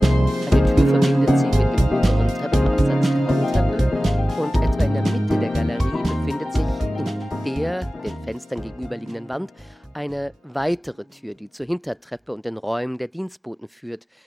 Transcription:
Already playing: grand piano C3 F3 A#3 D#4 G#4, string section C5 C6
0.02 fretless electric bass C2, snare, closed hi-hat
0.27 open hi-hat
0.41 snare
0.51 fretless electric bass C#2, grand piano F3 A#3 C4 D#4 G#4, string section D#4 F5, kick, closed hi-hat
0.65 kick
0.77 fretless electric bass C#3, kick, closed hi-hat
1.02 snare, closed hi-hat
1.26 grand piano C3 F3 A#3 D#4 G#4 F#5, fretless electric bass C#3, closed hi-hat
1.52 fretless electric bass G#1, grand piano G#5, closed hi-hat
1.78 fretless electric bass C2, kick, closed hi-hat
1.91 grand piano C3 F3 A#3 D#4 G4, muted fretless electric bass stroke
2.03 fretless electric bass G#1, snare, closed hi-hat
2.29 closed hi-hat
2.52 fretless electric bass C#2, grand piano F3 A#3 C4 D#4 G#4, kick, closed hi-hat
2.66 kick
2.78 fretless electric bass C#3, kick, closed hi-hat
3.03 snare, closed hi-hat
3.28 grand piano C3 F3 A#3 D#4 F4, fretless electric bass C#3, open hi-hat
3.43 grand piano G5
3.54 fretless electric bass G#1, grand piano F5, closed hi-hat
3.69 grand piano G#4
3.79 fretless electric bass C2, grand piano C5, kick, closed hi-hat
3.91 grand piano C3 F3 A#3 D#4 G#4 D#5, muted fretless electric bass stroke
4.04 fretless electric bass G#1, grand piano F5, snare, closed hi-hat
4.18 grand piano G5
4.29 grand piano G#5, snare, open hi-hat
4.43 grand piano A5
4.52 fretless electric bass G#1, grand piano C3 F3 A#3 D#4 G#4 A#5, string section C4 A#4 G5, kick, closed hi-hat
4.67 kick
4.79 fretless electric bass G#2, kick, closed hi-hat
5.05 snare, closed hi-hat
5.29 fretless electric bass G#2, grand piano C3 F3 A#3 D#4 G4, closed hi-hat
5.54 fretless electric bass D#2, closed hi-hat
5.80 fretless electric bass G1, grand piano C#6, kick, closed hi-hat
5.92 grand piano C3 F3 A#3 D#4 G4 B5
6.04 fretless electric bass D#2, snare, closed hi-hat
6.08 grand piano C6
6.30 grand piano A#5, closed hi-hat
6.45 grand piano G5
6.54 fretless electric bass G#1, grand piano C3 F3 A#3 D#4 A#4 G#5, string section F5, kick, closed hi-hat
6.68 grand piano C5, kick
6.80 fretless electric bass G#2, grand piano D#5, kick, closed hi-hat
6.95 grand piano G5
7.06 grand piano F5, snare, closed hi-hat
7.19 grand piano G5, snare
7.31 fretless electric bass G#2, grand piano C3 F3 A#3 D#4 G#4 A#5, open hi-hat
7.46 grand piano G#5
7.56 fretless electric bass D#2, closed hi-hat
7.60 grand piano G5
7.73 grand piano F5
7.81 fretless electric bass G1, grand piano G#5, kick, closed hi-hat
7.94 grand piano C3 F3 A#3 D#4 A#4
7.99 grand piano A5
8.06 fretless electric bass D#2, grand piano A#5, snare, closed hi-hat
8.32 open hi-hat
8.57 fretless electric bass C#2, grand piano F3 A#3 C4 D#4 G#4, string section D#4 C5, kick, closed hi-hat
8.70 kick
8.82 fretless electric bass C#3, grand piano F5, kick, closed hi-hat
9.07 grand piano G5, snare, closed hi-hat
9.31 grand piano C3 F3 A#3 D#4 A#4, fretless electric bass C#3, closed hi-hat
9.58 fretless electric bass G#1, grand piano G#5, closed hi-hat
9.83 fretless electric bass C2, kick, closed hi-hat
9.94 grand piano C3 F3 A#3 D#4 A#4
10.08 fretless electric bass G#1, snare, closed hi-hat
10.34 closed hi-hat
10.47 snare
10.58 fretless electric bass C#2, grand piano F3 A#3 C4 D#4 G4, kick, closed hi-hat
10.72 kick
10.83 fretless electric bass C#3, grand piano G#5, kick, closed hi-hat
11.09 grand piano A#5, snare, closed hi-hat
11.22 snare
11.34 grand piano C3 F3 A#3 D#4 A#4, fretless electric bass C#3, open hi-hat
11.59 fretless electric bass G#1, grand piano C6, closed hi-hat
11.85 fretless electric bass C2, kick, closed hi-hat
11.97 grand piano C3 F3 A#3 D#4 G#4
12.10 fretless electric bass G#1, snare, closed hi-hat
12.36 open hi-hat

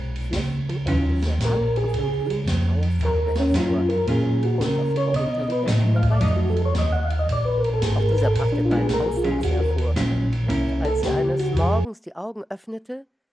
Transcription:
Already playing: tonewheel organ B1, hollow-body jazz guitar G#3 B3 F#4 A#4
0.16 ride
0.33 tonewheel organ C#2, kick, snare, hi-hat pedal, ride
0.69 ride
0.87 tonewheel organ D#2, hollow-body jazz guitar D#3 F#3 C#4 F4, kick, ride
1.22 snare, ride
1.40 tonewheel organ A#1, kick, snare, hi-hat pedal, ride
1.45 tonewheel organ A#4
1.76 tonewheel organ G#4, ride
1.93 tonewheel organ C#2, kick, ride
2.30 ride
2.47 tonewheel organ F2, kick, snare, hi-hat pedal, ride
2.82 ride
3.00 tonewheel organ D#2, kick, ride
3.05 tonewheel organ A#4
3.35 snare, ride
3.39 tonewheel organ C#4
3.54 tonewheel organ F#2 F4, hollow-body jazz guitar D#3 F#3 C#4 F4, kick, snare, hi-hat pedal, ride
3.89 tonewheel organ A#4, ride
4.07 tonewheel organ A#2 G#4, hollow-body jazz guitar D#3 F#3 C#4 F4, kick, ride
4.43 tonewheel organ F#4, ride
4.60 tonewheel organ C#3 A#4, kick, snare, hi-hat pedal, ride
4.96 tonewheel organ C#5, ride
5.14 tonewheel organ B2 D#5, kick, ride
5.50 tonewheel organ B4, ride
5.66 tonewheel organ A2, hollow-body jazz guitar F#3 A3 D#4, kick, snare, hi-hat pedal, ride
5.96 tonewheel organ F5
6.03 kick, ride
6.11 tonewheel organ D5
6.20 tonewheel organ F2 D#5, hollow-body jazz guitar F#3 A3 D#4, kick, ride
6.36 tonewheel organ F#4
6.50 tonewheel organ A4
6.56 ride
6.65 tonewheel organ C#5
6.74 tonewheel organ D#2, kick, snare, hi-hat pedal, ride
6.78 tonewheel organ D#5
6.92 tonewheel organ F#5
7.04 tonewheel organ F5
7.10 ride
7.19 tonewheel organ D#5
7.28 tonewheel organ A#1, kick, ride
7.32 tonewheel organ D5
7.45 tonewheel organ B4
7.58 tonewheel organ A#4
7.64 ride
7.74 tonewheel organ A4
7.82 tonewheel organ G#1 G#4, kick, snare, hi-hat pedal, ride
7.99 tonewheel organ A#4
8.11 tonewheel organ B4
8.18 ride
8.25 tonewheel organ A4
8.35 tonewheel organ A#1, kick, ride
8.39 tonewheel organ A#4
8.52 tonewheel organ D4
8.65 tonewheel organ F4
8.71 hollow-body jazz guitar G#3 B3 D4, ride
8.77 tonewheel organ G#4
8.89 tonewheel organ B1, kick, snare, hi-hat pedal, ride
8.94 tonewheel organ A#4
9.06 tonewheel organ G#4
9.17 tonewheel organ F4
9.24 hollow-body jazz guitar D#3 F#3 C#4 F4, ride
9.32 tonewheel organ G#4
9.42 tonewheel organ D#2 F#4, kick, ride
9.60 tonewheel organ A#4
9.78 ride
9.96 tonewheel organ A#1, hollow-body jazz guitar D#3 F#3 C#4 F4, kick, snare, hi-hat pedal, ride
10.32 ride
10.48 tonewheel organ C2, hollow-body jazz guitar A#3 C#4 E4, kick, ride
10.85 tonewheel organ A4, ride
11.02 tonewheel organ C#2 G4, kick, snare, hi-hat pedal, ride
11.39 tonewheel organ F#4, ride
11.56 tonewheel organ F2, kick, ride
11.60 tonewheel organ G#4

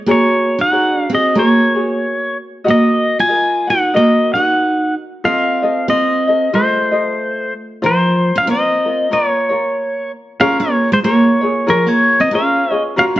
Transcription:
0.06 steel-string acoustic guitar A#3, ukulele F#4 G#4 A#4 C#5
0.11 pedal steel guitar C#5
0.58 steel-string acoustic guitar D#4, pedal steel guitar F#5
0.71 ukulele F#4 G#4 A#4 C#5
0.94 steel-string acoustic guitar D4
0.99 pedal steel guitar F5
1.10 steel-string acoustic guitar C4, ukulele F#4 G#4
1.15 pedal steel guitar D#5
1.35 steel-string acoustic guitar A#3, ukulele F#4 G#4 A#4 C#5, pedal steel guitar C#5
1.75 ukulele F#4 G#4 C#5
2.64 steel-string acoustic guitar A#3, ukulele F#4 A#4 D#5 F#5
2.71 pedal steel guitar D#5
3.19 steel-string acoustic guitar F4, pedal steel guitar G#5
3.28 ukulele A#4 D#5
3.67 steel-string acoustic guitar D#4, ukulele F#4 A#4 F#5, pedal steel guitar F#5
3.94 steel-string acoustic guitar A#3, ukulele F#4 A#4 D#5 F#5, pedal steel guitar D#5
4.33 steel-string acoustic guitar D#4, ukulele F#4 A#4 F#5, pedal steel guitar F#5
5.24 steel-string acoustic guitar C4, ukulele F4 A4 C5 D#5, pedal steel guitar F5
5.62 ukulele F4 A4 D#5
5.88 steel-string acoustic guitar C4, ukulele F4 A4 C5 D#5, pedal steel guitar D#5
6.27 ukulele F4 A4 D#5
6.53 steel-string acoustic guitar A3, ukulele F4 A4 C5 D#5, pedal steel guitar C5
6.92 ukulele F4 A4 D#5
7.82 steel-string acoustic guitar F3, ukulele F4 A#4 C5
7.86 pedal steel guitar C5
8.36 steel-string acoustic guitar C#4, pedal steel guitar F5
8.46 steel-string acoustic guitar C4, ukulele F4 A#4 C5
8.51 pedal steel guitar D#5
8.85 ukulele F4 A#4
9.11 steel-string acoustic guitar A#3, ukulele F4 A#4 C#5, pedal steel guitar C#5
9.49 ukulele F4 A#4 C#5
10.40 steel-string acoustic guitar C#4, ukulele F4 G#4 A#4 C#5, pedal steel guitar F5
10.60 steel-string acoustic guitar A#3, pedal steel guitar C#5
10.92 steel-string acoustic guitar G#3, pedal steel guitar C5
11.04 steel-string acoustic guitar A#3, ukulele F4 G#4 A#4 C#5, pedal steel guitar C#5
11.41 ukulele F4 G#4 C#5
11.67 steel-string acoustic guitar F3, ukulele F4 G#4 A#4 C#5, pedal steel guitar A#4
11.86 steel-string acoustic guitar A#3, pedal steel guitar C#5
12.20 steel-string acoustic guitar C4, pedal steel guitar D#5
12.31 steel-string acoustic guitar C#4, ukulele F4 G#4 A#4 C#5
12.35 pedal steel guitar F5
12.71 ukulele F4 G#4 C#5
12.96 steel-string acoustic guitar C#4, ukulele F4 F#4 A#4 C#5, pedal steel guitar F5
13.16 steel-string acoustic guitar A#3

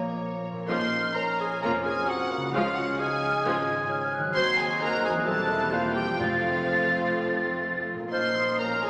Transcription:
Already playing: double bass section A#1, french horn section A#2, cello section A#2, harp A#2 F3 A#3 A#4, bassoon A#3, viola section A#3, clarinet A#3, flute section C#5, violin section A#5
0.00 violin section C#5
0.06 harp C#5
0.22 harp A#4
0.38 harp C#5
0.52 harp A#2 A#4
0.56 harp A#3
0.61 harp A#4
0.65 viola section F3 A#3, french horn section F3 C#4, violin section C#4 F4 C6, bassoon D#4, clarinet C5, harp C#5
0.69 double bass section A#1, cello section A#2, flute section F6
1.16 bassoon C#4, clarinet A#4, violin section A#5, flute section F6
1.39 clarinet G#4, violin section G#5
1.62 double bass section F1, cello section F2, viola section F3 A#3, violin section C#4 F4 A#5, clarinet A#4
1.84 clarinet G#4, violin section G#5
2.08 bassoon C4, clarinet F#4, violin section F#5, flute section D#6
2.31 bassoon A#3
2.37 harp C#3
2.41 harp G#3
2.46 harp F4
2.50 cello section C#2, viola section F3 G#3, bassoon C#4, violin section C#4 F4 F5, clarinet F4, harp C#5, flute section F6
2.55 double bass section C#2
2.76 clarinet F#4, violin section F#5
2.99 bassoon D#4, clarinet G#4, violin section G#5, flute section F6
3.45 double bass section G#1, cello section G#2, viola section F3 G#3, violin section C#4 F4, flute section G#6
3.89 bassoon C#4, flute section F6
4.13 flute section F#6
4.18 harp D#3
4.23 harp F#3
4.27 harp F#4
4.32 viola section F#3, french horn section F#3 C4, bassoon C4, violin section C4 D#4 C6, harp C5, flute section G#6
4.36 double bass section D#2, cello section D#2, clarinet C5
4.58 clarinet G#4, violin section G#5
4.81 bassoon D#4, clarinet A#4, violin section A#5, flute section F#6
5.04 clarinet G#4, violin section G#5
5.09 harp E3
5.13 harp A#3
5.18 harp G4
5.22 harp C5, violin section A5
5.27 double bass section E1, cello section E2, viola section G3 A#3, french horn section A#3 C4, bassoon C4, violin section C4, clarinet A4
5.49 bassoon E4
5.72 bassoon D4, clarinet F4, violin section F5, flute section G6
5.96 clarinet G4, violin section G5
6.01 harp F3
6.06 harp A3
6.10 harp F4
6.15 violin section C4, harp C5
6.19 double bass section F1, cello section F2, timpani F2, viola section F3 A3, french horn section A3 C4, bassoon C4, violin section F4 F5, clarinet F4, flute section A6
7.94 harp A#2
7.99 harp A#3
8.04 harp F4
8.08 viola section F3 A#3, bassoon D#4, harp C#5, violin section C6
8.12 double bass section A#1, cello section A#2, french horn section F3 C#4, violin section C#4 F4, clarinet C5, flute section F6
8.36 flute section D#6
8.59 bassoon C#4, clarinet A#4, violin section A#5, flute section F6
8.83 clarinet G#4, violin section G#5

